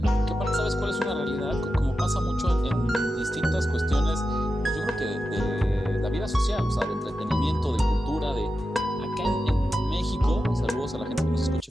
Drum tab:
HH |----------------|----------------|x---x---x---x-x-|
SD |----r-------r---|----r-------r---|----r-------r---|
BD |o------o--o-----|o------o--o-----|o------o--o-----|